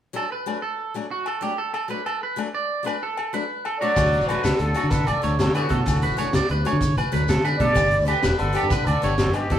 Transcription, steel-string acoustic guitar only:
0.13 0.24 F#3 medium
0.13 0.24 D4 medium
0.13 muted steel-string acoustic guitar stroke medium
0.46 0.56 F#3 medium
0.46 0.57 A3 medium
0.46 0.57 D4 medium
0.94 1.04 F#3 soft
0.94 1.05 A3 medium
0.94 1.05 D4 medium
1.41 1.51 F#3 medium
1.41 1.52 A3 medium
1.41 1.52 D4 medium
1.88 1.99 F#3 soft
1.88 1.99 A3 soft
1.88 2.00 D4 medium
2.36 2.46 F#3 medium
2.36 2.47 A3 medium
2.36 2.47 D4 medium
2.83 2.94 F#3 soft
2.83 2.94 A3 medium
2.83 2.95 D4 medium
3.33 3.42 F#3 medium
3.33 3.43 A3 medium
3.33 3.43 D4 medium
3.82 3.91 F#3 soft
3.82 3.91 A3 medium
3.82 3.91 D4 medium
3.97 4.06 F#3 medium
3.97 4.07 A3 medium
3.97 4.07 D4 medium
4.30 4.38 F#3 medium
4.30 4.39 A3 medium
4.30 4.39 D4 medium
4.74 4.84 F#3 soft
4.74 4.85 A3 medium
4.74 4.86 D4 medium
5.22 5.32 F#3 medium
5.22 5.32 A3 medium
5.22 5.33 D4 medium
5.69 5.79 F#3 medium
5.69 5.80 A3 soft
6.17 6.27 F#3 medium
6.17 6.28 A3 medium
6.17 6.28 D4 medium
6.65 6.75 F#3 medium
6.65 6.76 A3 medium
6.65 6.76 D4 medium
7.12 7.22 F#3 medium
7.12 7.22 A3 medium
7.12 7.23 D4 medium
7.60 7.70 F#3 medium
7.60 7.70 A3 medium
7.60 7.71 D4 medium
7.75 7.85 B3 medium
7.75 7.86 D4 medium
7.75 7.86 G4 medium
8.05 8.16 B3 medium
8.05 8.17 D4 medium
8.05 8.18 G4 medium
8.53 8.64 B3 medium
8.53 8.64 D4 medium
8.53 8.65 G4 medium
9.02 9.12 B3 medium
9.02 9.13 D4 medium
9.02 9.13 G4 medium
9.50 9.58 B3 soft
9.50 9.58 D4 medium
9.50 9.58 G4 medium

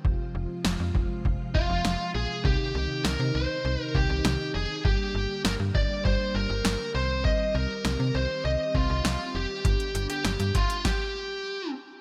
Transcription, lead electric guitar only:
1.55 2.11 F4 medium
2.15 2.45 G#4 medium
2.45 3.04 G4 medium
3.05 3.36 A#4 medium
3.35 3.83 C5 medium
3.83 3.97 A#4 medium
3.95 4.51 G4 medium
4.55 4.83 G#4 medium
4.85 5.41 G4 loud
5.45 5.53 A#4 loud
5.75 6.04 D5 medium
6.05 6.36 C5 loud
6.35 6.91 A#4 loud
6.95 7.24 C5 loud
7.25 7.53 D#5 loud
7.55 8.17 A#4 loud
8.15 8.45 C5 loud
8.45 8.76 D#5 loud
8.75 9.37 F4 medium
9.35 10.06 G4 medium
10.10 10.56 G4 medium
10.55 10.83 F4 medium
10.85 11.71 G4 medium

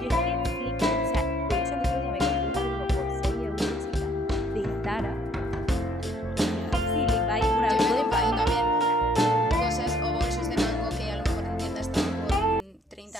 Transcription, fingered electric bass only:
0.10 0.53 A#1 medium
0.66 1.05 A1 medium
1.15 1.50 C#2 medium
1.50 1.78 A#1 medium
1.84 2.12 C2 medium
2.20 2.47 C#2 medium
2.54 2.82 C2 medium
2.89 3.43 C2 loud
3.43 3.84 D2 medium
3.94 4.22 D2 medium
4.30 4.57 G1 medium
4.65 4.92 A1 medium
4.99 5.27 A#1 medium
5.35 5.62 G1 medium
5.68 6.12 F1 loud
6.22 6.40 F1 medium
6.38 6.66 F2 medium
6.72 7.09 F1 medium
7.09 7.43 A1 loud
7.43 7.99 C2 medium
8.11 8.68 A#1 medium
9.01 9.14 A#1 medium
9.16 9.45 A#2 medium
9.51 9.79 D2 medium
9.86 10.15 D2 medium
10.20 10.49 C2 medium
10.56 10.84 A#1 medium
10.91 11.19 C2 medium
11.25 11.69 F1 loud
11.80 11.97 F1 medium
11.96 12.24 F2 medium
12.29 12.60 F1 medium

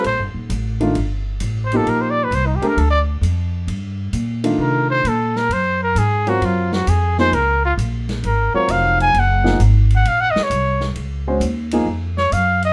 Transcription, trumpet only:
0.07 0.24 C5 medium
1.65 1.78 C5 medium
1.77 1.91 A4 medium
1.89 2.03 A#4 medium
2.02 2.12 C5 medium
2.11 2.26 D5 loud
2.24 2.36 B4 medium
2.35 2.48 C5 medium
2.47 2.57 D#4 medium
2.56 2.69 G4 medium
2.68 2.81 A#4 loud
2.79 2.90 A4 medium
2.90 3.00 D5 medium
4.62 4.89 A#4 medium
4.90 5.10 C5 loud
5.08 5.38 A4 medium
5.37 5.55 A#4 medium
5.53 5.82 C5 loud
5.83 6.00 A#4 medium
5.98 6.31 G#4 medium
6.29 6.46 F#4 medium
6.45 6.75 F4 medium
6.74 6.91 F#4 medium
6.89 7.19 G#4 medium
7.20 7.36 C5 loud
7.34 7.64 A#4 medium
7.65 7.73 F4 medium
8.26 8.53 A#4 medium
8.55 8.73 C#5 medium
8.71 9.00 F5 medium
9.02 9.21 G#5 loud
9.19 9.62 F#5 medium
9.96 10.10 F#5 medium
10.08 10.22 F5 medium
10.21 10.32 F#5 loud
10.31 10.45 D#5 medium
10.43 10.89 C#5 medium
12.18 12.34 C#5 loud
12.33 12.63 F5 medium
12.65 12.73 D#5 medium

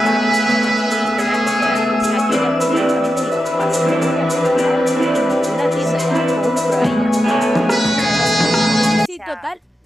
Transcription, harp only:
0.00 0.11 G#4 medium
0.00 0.48 C#5 medium
0.00 0.76 E5 medium
0.05 0.26 A4 medium
0.20 0.33 G#4 medium
0.33 0.96 G#4 medium
0.48 0.61 C#5 medium
0.61 1.33 C#5 medium
0.76 1.62 E5 medium
0.90 1.10 A4 medium
1.04 1.18 G#4 medium
1.18 1.81 G#4 medium
1.33 1.46 C#5 medium
1.46 2.18 C#5 medium
1.62 2.46 E5 medium
1.75 1.96 A4 medium
1.90 2.03 G#4 medium
2.03 2.81 G#4 medium
2.18 2.37 C#5 medium
2.31 3.03 D5 medium
2.46 3.31 E5 medium
2.60 3.44 B4 medium
2.75 2.88 G4 medium
2.89 3.59 G4 medium
3.04 3.16 D5 medium
3.16 3.87 D5 medium
3.31 4.16 E5 medium
3.44 4.29 B4 medium
3.59 3.72 G4 loud
3.73 4.44 G4 medium
3.87 4.01 D5 medium
4.01 4.72 D5 medium
4.16 5.00 E5 medium
4.29 5.14 B4 medium
4.44 4.57 G4 medium
4.58 5.29 G4 medium
4.73 4.86 D5 medium
4.86 5.57 D5 medium
5.01 5.85 E5 medium
5.14 6.05 B4 medium
5.29 5.42 G4 medium
5.42 6.70 G4 medium
5.57 5.70 D5 medium
5.71 6.14 D5 medium
5.86 6.56 E5 medium
5.99 6.34 C5 medium
6.14 7.05 D5 medium
6.28 6.42 B4 medium
6.42 8.47 B4 medium
6.56 7.27 E5 medium
6.71 6.90 G4 medium
6.84 7.47 G#4 medium
6.99 7.12 C#5 medium
7.12 7.85 C#5 medium
7.27 8.13 E5 medium
7.41 7.62 A4 medium
7.56 7.69 G#4 loud
7.70 8.33 G#4 medium
7.85 7.98 C#5 medium
7.98 8.69 C#5 medium
8.13 8.98 E5 medium
8.27 8.48 A4 medium
8.42 8.54 G#4 loud
8.54 9.06 G#4 medium
8.70 8.83 C#5 medium
8.83 9.06 C#5 medium
8.98 9.06 E5 medium

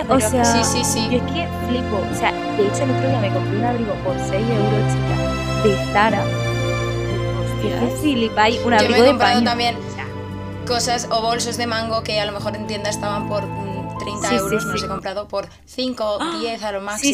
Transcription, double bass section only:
0.00 0.11 D2 medium
0.10 2.06 F1 medium
2.10 4.07 A#1 medium
4.07 6.06 C2 medium
6.10 8.15 A#1 medium
8.15 12.15 G1 medium
12.41 14.42 A1 medium
14.47 14.99 D2 medium

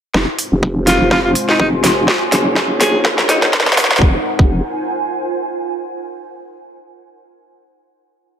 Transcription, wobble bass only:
0.14 0.26 F1 medium
0.52 0.98 F1 medium
1.00 1.09 F1 loud
1.11 1.34 F1 loud
1.60 1.82 F1 medium
1.84 2.06 F1 loud
2.32 2.79 F#1 medium
2.81 3.16 A#1 loud
3.18 3.51 A#1 loud
3.53 3.76 F#1 loud
3.77 4.00 A#1 loud
4.02 4.16 F1 loud
4.39 4.62 F1 loud

